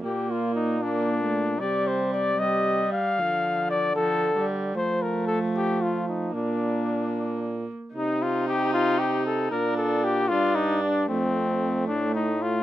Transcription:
<<
  \new Staff \with { instrumentName = "Cornet" } { \time 6/8 \key c \dorian \tempo 4. = 76 g'8 f'8 ees'8 d'4. | d''8 c''8 d''8 ees''4 f''8~ | f''4 d''8 a'4 r8 | c''8 bes'8 a'8 g'8 f'8 ees'8 |
d'2~ d'8 r8 | ees'8 f'8 g'8 f'8 g'8 a'8 | bes'8 a'8 g'8 f'8 ees'8 d'8 | c'4. d'8 ees'8 f'8 | }
  \new Staff \with { instrumentName = "Viola" } { \time 6/8 \key c \dorian bes4. bes8. a8. | g4. g4. | f4. f8. g8. | a2. |
bes2~ bes8 r8 | ees'2. | d'4. d'4. | a2. | }
  \new Staff \with { instrumentName = "Trombone" } { \clef bass \time 6/8 \key c \dorian bes,2. | c2~ c8 r8 | d2. | f2. |
bes,2~ bes,8 r8 | c2. | bes,4. g,4. | f,4. a,4. | }
>>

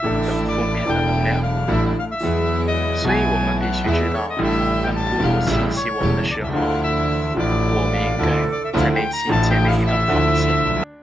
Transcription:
<<
  \new Staff \with { instrumentName = "Bandoneon" } { \time 4/4 \key d \minor \tempo 4 = 111 e''8. d''8. g''4 f''8 e''8 f''16 e''16~ | e''8. ees''8. gis''4 fis''8 e''8 cis''16 ees''16 | e''8. g''16 a''8 f''8 e''8 cis''4 d''16 e''16 | f''8 e''4 d''2 d''16 e''16 |
\tuplet 3/2 { f''8 g''8 bes''8 a''8 g''8 f''8 } e''2 | }
  \new Staff \with { instrumentName = "Flute" } { \time 4/4 \key d \minor r1 | r1 | r1 | r2 r8 f''8 a'4 |
r1 | }
  \new Staff \with { instrumentName = "String section" } { \time 4/4 \key d \minor <a d' e'>4. <a d' e'>4. <a d' e'>8 r8 | <gis b e'>4. <gis b e'>4. <gis b e'>8 r8 | <a d' g'>4. <a d' g'>8 <a cis' g'>8 r8 <a cis' g'>8 r8 | <f d' e'>4. <f d' e'>4. <f d' e'>8 r8 |
<f d' e'>8 r8 <f d' e'>4. <f d' e'>4. | }
  \new Staff \with { instrumentName = "Grand piano" } { \clef bass \time 4/4 \key d \minor << { <a,, a, e a d' a'>4. <e,, e, e a d' a'>4. <a,, a, e a d' a'>8 r8 | <e, e gis b gis'>4. <b,, b, e gis b gis'>4. <e, e gis b gis'>8 r8 | <a,, a, d g a e'>4. <e,, e, d g a e'>8 <a,, a, cis g a e'>8 r8 <e,, e, cis g a e'>8 r8 | <d, d f a e'>4. <a,, a, d f a e'>4. <d, d f a e'>8 r8 |
<d, d f a e'>8 r8 <a,, a, d f a e'>4. <d, d f a e'>4. | } \\ { r1 | r1 | r2. r8 r32 b,,32 c,32 cis,32 | r1 |
r2. r8 r32 bes,,32 b,,32 r32 | } >> }
  \new Staff \with { instrumentName = "Double bass" } { \clef bass \time 4/4 \key d \minor a,,4. e,,4. a,,8 r8 | e,4. b,,4. e,8 r8 | a,,4. e,,8 a,,8 r8 e,,8 c,8 | d,4. a,,4. d,8 r8 |
d,8 r8 a,,4. d,4 b,,8 | }
>>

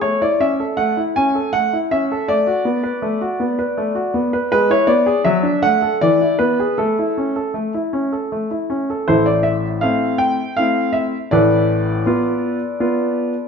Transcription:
\new Staff \with { instrumentName = "Grand piano" } { \time 3/4 \key a \major \tempo 4 = 80 << { cis''16 d''16 e''8 fis''8 gis''8 fis''8 e''8 | d''2. | b'16 cis''16 d''8 e''8 fis''8 d''8 b'8 | a'2~ a'8 r8 |
\key a \minor <e' a' c''>16 d''16 e''8 f''8 g''8 f''8 e''8 | <a' b' d''>2. | } \\ { a16 e'16 cis'16 a'16 a16 e'16 cis'16 a'16 a16 e'16 cis'16 a'16 | a16 fis'16 b16 b'16 a16 fis'16 b16 b'16 a16 fis'16 b16 b'16 | gis16 e'16 b16 gis'16 fis16 d'16 a16 a'16 e16 e'16 b16 gis'16 | a16 e'16 cis'16 a'16 a16 e'16 cis'16 a'16 a16 e'16 cis'16 a'16 |
<a,, a,>4 <a c' e'>4 <a c' e'>4 | <a,, a,>4 <b f'>4 <b f'>4 | } >> }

